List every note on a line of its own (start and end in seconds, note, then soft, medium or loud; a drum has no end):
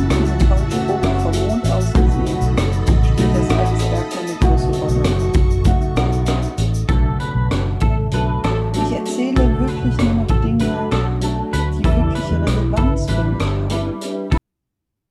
0.00 0.71 F#2 medium
0.00 0.71 C#3 medium
0.00 0.69 E3 medium
0.00 0.71 A3 loud
0.00 0.71 C#4 loud
0.00 0.72 F#4 medium
0.00 1.91 F#4 medium
0.00 1.91 E5 medium
0.00 1.91 A5 medium
0.10 0.41 C#2 medium
0.10 cross-stick medium
0.10 closed hi-hat medium
0.10 shaker medium
0.25 shaker soft
0.40 0.78 A1 medium
0.40 kick loud
0.40 closed hi-hat medium
0.40 shaker medium
0.57 shaker medium
0.71 1.02 E3 medium
0.71 1.01 A3 medium
0.71 1.00 C#4 medium
0.71 1.00 F#4 medium
0.71 closed hi-hat medium
0.71 shaker medium
0.88 shaker soft
1.01 1.52 F#1 loud
1.01 1.94 E3 soft
1.01 1.95 A3 medium
1.01 1.95 C#4 medium
1.01 1.96 F#4 medium
1.01 cross-stick loud
1.01 closed hi-hat soft
1.01 shaker medium
1.19 shaker medium
1.33 closed hi-hat medium
1.33 shaker medium
1.49 shaker soft
1.64 1.89 A1 medium
1.64 closed hi-hat medium
1.64 shaker medium
1.81 shaker medium
1.94 2.20 B1 loud
1.94 3.18 B2 medium
1.94 3.17 F#3 medium
1.94 3.18 A3 medium
1.94 3.17 D#4 medium
1.94 3.19 F#4 loud
1.94 6.85 A4 medium
1.94 6.85 D#5 medium
1.94 4.40 B5 medium
1.94 kick loud
1.94 closed hi-hat medium
1.94 shaker medium
2.11 shaker medium
2.26 closed hi-hat medium
2.26 shaker medium
2.41 2.54 B1 loud
2.41 shaker medium
2.57 2.82 F#1 loud
2.57 cross-stick loud
2.57 closed hi-hat medium
2.57 shaker medium
2.72 shaker soft
2.87 3.13 A1 medium
2.87 kick loud
2.87 closed hi-hat medium
2.87 shaker medium
3.03 shaker medium
3.17 3.43 B1 loud
3.17 3.49 F#3 medium
3.17 3.49 A3 medium
3.17 3.48 D#4 medium
3.17 3.47 F#4 medium
3.17 closed hi-hat medium
3.17 shaker medium
3.34 shaker soft
3.48 3.99 A1 loud
3.48 4.42 A3 soft
3.48 4.42 D#4 medium
3.48 4.43 F#4 medium
3.48 cross-stick loud
3.48 closed hi-hat soft
3.48 shaker soft
3.65 shaker soft
3.79 closed hi-hat medium
3.79 shaker medium
3.95 shaker soft
4.11 closed hi-hat medium
4.11 shaker soft
4.27 shaker medium
4.40 4.67 B1 loud
4.40 5.65 B2 medium
4.40 5.64 F#3 medium
4.40 5.65 A3 medium
4.40 5.65 D#4 medium
4.40 5.66 F#4 loud
4.40 6.87 C#6 medium
4.40 kick loud
4.40 closed hi-hat medium
4.40 shaker medium
4.57 shaker soft
4.73 closed hi-hat medium
4.73 shaker medium
4.88 5.01 B1 loud
4.88 shaker medium
5.03 5.28 F#1 medium
5.03 cross-stick loud
5.03 closed hi-hat medium
5.03 shaker medium
5.19 shaker medium
5.34 5.72 F#1 medium
5.34 kick loud
5.34 closed hi-hat medium
5.34 shaker medium
5.50 shaker medium
5.65 5.96 F#3 medium
5.65 5.96 A3 medium
5.65 5.95 D#4 medium
5.65 5.94 F#4 medium
5.65 kick medium
5.65 closed hi-hat medium
5.65 shaker medium
5.81 shaker soft
5.96 6.46 B1 loud
5.96 6.89 A3 medium
5.96 6.89 D#4 medium
5.96 6.89 F#4 medium
5.96 cross-stick loud
5.96 closed hi-hat soft
5.96 shaker medium
6.12 shaker medium
6.26 cross-stick medium
6.26 closed hi-hat medium
6.26 shaker medium
6.42 shaker soft
6.58 6.83 A1 medium
6.58 closed hi-hat medium
6.58 shaker medium
6.74 shaker medium
6.89 7.14 B1 medium
6.89 7.82 B2 medium
6.89 7.82 F#3 medium
6.89 7.82 A3 medium
6.89 7.82 D4 medium
6.89 7.18 A4 medium
6.89 7.80 A4 medium
6.89 kick loud
6.89 closed hi-hat medium
7.20 7.64 B4 medium
7.20 closed hi-hat soft
7.35 7.48 B1 loud
7.51 7.76 F#1 medium
7.51 cross-stick medium
7.51 closed hi-hat medium
7.80 8.07 A1 medium
7.80 8.12 A3 soft
7.80 8.13 D4 soft
7.80 8.13 A4 soft
7.80 7.96 A4 medium
7.80 kick medium
7.80 closed hi-hat medium
8.11 8.37 B1 medium
8.11 8.73 F#3 medium
8.11 8.73 A3 medium
8.11 8.75 D4 medium
8.11 8.75 A4 medium
8.11 8.43 B4 medium
8.11 closed hi-hat medium
8.44 8.93 A1 medium
8.44 8.59 A4 medium
8.44 cross-stick medium
8.44 closed hi-hat soft
8.74 9.35 F#3 medium
8.74 9.36 A3 medium
8.74 9.37 D4 medium
8.74 9.37 A4 medium
8.74 closed hi-hat medium
9.05 closed hi-hat soft
9.35 9.61 B1 medium
9.35 10.59 B2 medium
9.35 10.58 F#3 medium
9.35 10.59 A3 medium
9.35 10.60 D4 medium
9.35 9.68 A4 medium
9.35 10.60 A4 medium
9.35 kick loud
9.35 closed hi-hat medium
9.67 10.11 B4 medium
9.67 closed hi-hat soft
9.83 9.95 B1 medium
9.99 10.23 F#1 medium
9.99 cross-stick medium
9.99 closed hi-hat medium
10.28 10.66 A1 medium
10.28 10.44 A4 medium
10.28 kick medium
10.28 closed hi-hat soft
10.59 11.20 F#3 medium
10.59 11.21 A3 medium
10.59 11.22 D4 medium
10.59 11.22 A4 medium
10.59 10.90 B4 medium
10.59 closed hi-hat medium
10.91 11.41 B1 medium
10.91 11.06 A4 medium
10.91 cross-stick medium
10.91 closed hi-hat soft
11.21 11.83 F#3 medium
11.21 11.84 A3 medium
11.21 11.84 D4 medium
11.21 11.84 A4 medium
11.21 closed hi-hat medium
11.53 11.78 D2 medium
11.53 11.68 B4 medium
11.53 closed hi-hat soft
11.83 12.09 E2 medium
11.83 12.82 E3 medium
11.83 12.76 G3 medium
11.83 12.77 D4 medium
11.83 12.77 E4 medium
11.83 12.14 A4 medium
11.83 12.75 B4 medium
11.83 kick medium
11.83 closed hi-hat medium
12.15 12.59 B4 medium
12.15 closed hi-hat medium
12.31 12.43 E2 medium
12.47 12.71 B1 medium
12.47 cross-stick medium
12.47 closed hi-hat medium
12.76 13.02 G1 medium
12.76 13.07 D4 soft
12.76 13.08 E4 soft
12.76 12.92 A4 medium
12.76 13.08 B4 medium
12.76 kick medium
12.76 closed hi-hat soft
13.07 13.33 A1 medium
13.07 13.68 G3 medium
13.07 13.68 D4 medium
13.07 13.70 E4 medium
13.07 13.39 B4 medium
13.07 13.70 B4 medium
13.07 closed hi-hat medium
13.39 13.89 G1 medium
13.39 13.54 A4 medium
13.39 cross-stick medium
13.39 closed hi-hat soft
13.69 14.31 G3 medium
13.69 14.31 D4 medium
13.69 14.33 E4 medium
13.69 14.32 B4 medium
13.69 closed hi-hat medium
14.01 closed hi-hat soft
14.31 14.38 E2 medium
14.31 14.38 E3 medium
14.31 14.38 G3 medium
14.31 14.38 D4 medium
14.31 14.38 E4 medium
14.31 14.38 A4 medium
14.31 14.38 B4 medium
14.31 kick loud
14.31 closed hi-hat medium